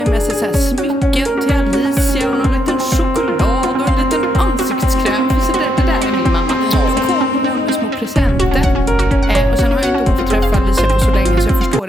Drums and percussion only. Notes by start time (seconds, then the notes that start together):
0.06 kick, closed hi-hat
0.30 closed hi-hat
0.54 kick, closed hi-hat
0.66 mid tom
0.78 closed hi-hat
1.02 kick, closed hi-hat
1.25 closed hi-hat
1.49 kick, closed hi-hat
1.73 closed hi-hat, mid tom
1.97 kick, closed hi-hat
2.21 closed hi-hat
2.44 kick, closed hi-hat
2.68 closed hi-hat
2.80 closed hi-hat
2.92 kick, closed hi-hat
3.16 closed hi-hat
3.39 kick, closed hi-hat
3.63 closed hi-hat, mid tom
3.87 kick, closed hi-hat
4.11 closed hi-hat, mid tom
4.35 kick, closed hi-hat
4.47 mid tom
4.59 closed hi-hat
4.82 kick, closed hi-hat
5.06 closed hi-hat
5.30 kick, closed hi-hat
5.54 closed hi-hat
5.78 kick, closed hi-hat
6.02 closed hi-hat
6.25 kick, closed hi-hat
6.37 mid tom
6.49 closed hi-hat
6.73 kick, closed hi-hat
6.97 closed hi-hat
7.09 closed hi-hat
8.16 kick, closed hi-hat
8.27 mid tom
8.40 closed hi-hat
8.63 kick, closed hi-hat
8.87 closed hi-hat
9.00 closed hi-hat
9.11 kick, closed hi-hat
9.35 closed hi-hat, mid tom
9.59 kick, closed hi-hat
9.83 closed hi-hat
10.06 kick, closed hi-hat
10.30 closed hi-hat
10.54 kick, closed hi-hat
10.78 closed hi-hat
10.89 closed hi-hat
11.02 kick, closed hi-hat
11.25 closed hi-hat
11.49 kick, closed hi-hat
11.73 closed hi-hat, mid tom